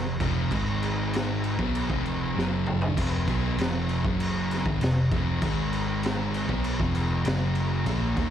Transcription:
Already playing: F1 F2 C3
0.20 F1 F2 C3 F3, kick, crash
0.51 G#1 G#2 D#3 G#3, kick, crash
0.82 crash
1.13 snare, crash
1.44 crash
1.59 B1 B2 F#3 B3, kick
1.75 crash
1.90 F1 F2 C3 F3, kick
2.05 crash
2.35 F#1 F#2 C#3 F#3, snare
2.66 mid tom
2.81 floor tom
2.97 F1 F2 C3 F3, kick, crash
3.28 B1 B2 F#3 B3, kick, crash
3.58 F1 F2 C3 F3, snare, crash
3.89 crash
4.05 F#1 F#2 C#3 F#3, kick
4.20 crash
4.51 snare, crash
4.65 G#1 G#2 D#3, kick
4.81 F1 F2 C3, snare, crash
5.11 F1 F2 C3 F3, kick, crash
5.42 G#1 G#2 D#3 G#3, kick, crash
5.73 crash
6.03 snare, crash
6.34 crash
6.49 B1 B2 F#3 B3, kick
6.64 crash
6.80 F1 F2 C3 F3, kick
6.95 crash
7.25 F#1 F#2 C#3 F#3, snare, crash
7.55 crash
7.86 A#1 A#2 F3 A#3, kick, crash
8.17 D#2 D#3 A#3 D#4, kick, crash

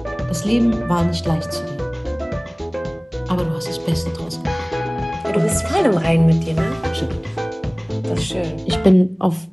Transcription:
Already playing: A1
0.05 B3 E4 G#4 D5, closed hi-hat
0.13 D5
0.19 B1 D5, kick, closed hi-hat
0.29 D5
0.36 D5
0.43 B1 B3 D4 D5, closed hi-hat
0.47 F4 D5
0.57 B3 D4 F4 D5, closed hi-hat
0.65 D5
0.72 D5, kick, closed hi-hat
0.81 D5
0.98 F2 B3 D4 F4 E5, closed hi-hat
1.13 closed hi-hat
1.25 D5, kick, closed hi-hat
1.33 D5
1.41 D5
1.49 B3 D4 F4 D5, closed hi-hat
1.56 D5
1.64 D5, closed hi-hat
1.79 B1 B4, kick, closed hi-hat
1.93 cross-stick
2.04 D2 B3 D4 F4 C5, closed hi-hat
2.19 B3 D4 F4 E5, closed hi-hat
2.32 E2 D5, kick, closed hi-hat
2.46 cross-stick
2.58 E2 B3 E4 G#4, closed hi-hat
2.72 B3 E4 G#4 C5, closed hi-hat
2.85 kick, closed hi-hat
3.12 B1 B3 E4 B4, closed hi-hat
3.26 closed hi-hat
3.39 B4, kick, closed hi-hat
3.48 B4
3.54 B4
3.63 B3 E4 G#4 B4, cross-stick, closed hi-hat
3.69 B4
3.77 B4, closed hi-hat
3.85 B4
3.92 E2 B4, kick, closed hi-hat
3.99 B4
4.06 B4, cross-stick
4.18 E3 B3 E4 G#4, closed hi-hat
4.32 B3 E4 B4, closed hi-hat
4.45 E2 B4 G#5, kick, crash
4.59 cross-stick
4.71 B1 B3 E4 G#4 B4 G#5, closed hi-hat
4.81 G#5
4.85 B3 E4 G#4 G#5, closed hi-hat
4.96 G#5, kick, closed hi-hat
5.02 G#5
5.09 E2 G#5, cross-stick
5.24 B3 E4 G#4 E5, closed hi-hat
5.33 E5
5.38 E5, closed hi-hat
5.48 E2 E5, kick, closed hi-hat
5.56 E5
5.64 E5, cross-stick
5.77 E3 B3 E4 F4 G#4 D5, closed hi-hat
5.91 B3 E4 B4, closed hi-hat
6.04 kick, cross-stick, closed hi-hat
6.18 E2 B3 E4 G#4
6.31 closed hi-hat
6.45 closed hi-hat
6.58 A1 G4 E5, kick, closed hi-hat
6.72 cross-stick
6.83 E2 C4 E4 A4 B4 G5, closed hi-hat
6.97 C4 E4 A4, closed hi-hat
7.11 kick, closed hi-hat
7.24 A1, cross-stick
7.36 C4 E4 A4 B4 G5, closed hi-hat
7.52 closed hi-hat
7.64 A1, kick, closed hi-hat
7.78 cross-stick
7.89 A2 C4 E4 A4, closed hi-hat
8.04 C4 E4 A4, closed hi-hat
8.17 kick, cross-stick, closed hi-hat
8.30 A1 C4 E4 A4
8.43 closed hi-hat
8.58 closed hi-hat
8.70 D2 A4 F5, kick, closed hi-hat
8.84 cross-stick

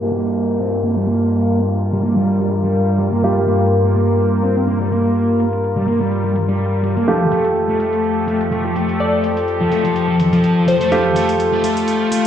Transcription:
Already playing: G2 G3 A#3 F4 G4 A#4
0.01 A#3
0.12 A#3
0.60 C4
0.84 A#3
0.97 G3
1.08 A#3, closed hi-hat
1.56 closed hi-hat
1.80 closed hi-hat
1.93 G3
2.04 A#3, closed hi-hat
2.17 G3, closed hi-hat
2.41 G3
2.52 closed hi-hat
2.64 G3
2.99 G3, closed hi-hat
3.13 A#3, closed hi-hat
3.24 G3 A#3 F4 G4
3.48 A#3, closed hi-hat
3.61 closed hi-hat
3.72 closed hi-hat
3.85 A#3
3.96 A#3, closed hi-hat
4.09 closed hi-hat
4.20 closed hi-hat
4.44 C4, closed hi-hat
4.57 closed hi-hat
4.68 A#3, closed hi-hat
4.81 G3
4.92 A#3, closed hi-hat
5.05 closed hi-hat
5.16 closed hi-hat
5.40 closed hi-hat
5.53 closed hi-hat
5.64 closed hi-hat
5.77 G3
5.88 A#3, closed hi-hat
6.01 G3, closed hi-hat
6.12 closed hi-hat
6.25 G3
6.36 closed hi-hat
6.49 G3, closed hi-hat
6.60 closed hi-hat
6.84 G3, closed hi-hat
6.97 A#3, closed hi-hat
7.08 F2 F3 A3 F4 G4 A4, closed hi-hat
7.32 A3, closed hi-hat
7.45 closed hi-hat
7.56 closed hi-hat
7.69 A3
7.80 A3, closed hi-hat
7.93 closed hi-hat
8.04 closed hi-hat
8.28 A3, closed hi-hat
8.41 closed hi-hat
8.52 A3, closed hi-hat
8.65 F3
8.76 A3, closed hi-hat
8.89 closed hi-hat
9.00 D5, closed hi-hat
9.24 closed hi-hat
9.37 closed hi-hat
9.48 closed hi-hat
9.61 F3
9.72 A3, closed hi-hat
9.84 F3, closed hi-hat
9.96 closed hi-hat
10.08 F3
10.20 closed hi-hat
10.33 F3, closed hi-hat
10.44 closed hi-hat
10.68 F3 C5, closed hi-hat
10.80 A3 C5, closed hi-hat
10.91 F3 A3 F4 G4, closed hi-hat
11.15 A3, closed hi-hat
11.29 closed hi-hat
11.40 closed hi-hat
11.53 A3
11.64 A3, closed hi-hat
11.77 closed hi-hat
11.88 closed hi-hat
12.12 A3, closed hi-hat

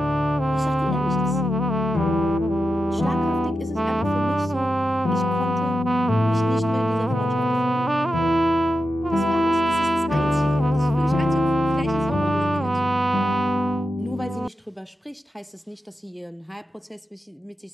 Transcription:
Already playing: D2 D4
0.39 C4
0.87 F#3 A3 D4
0.92 B3
1.34 C4
1.42 B3
1.50 A3
1.60 B3
1.70 A3
1.95 E2 G3
2.40 A3
2.49 G3
2.98 E3 G3 B3 D4
3.76 A3
4.01 G2 D4
4.47 D4
4.54 C4
5.04 F3 G3 B3
5.84 B3
6.08 A2 A3
6.61 A3
7.07 C3 A3 B3 C4
7.13 B3
7.87 D4
8.05 F4
8.12 E2 E4
9.04 F4
9.11 G3 B3 E4
10.09 D2 D4
10.60 B3
10.72 C4
10.77 B3
10.90 A3
10.94 B3
11.10 F3 C4 D4 E4
11.85 A3
12.11 G2 D4
12.63 B3
13.12 G3 B3 D4
14.20 B3

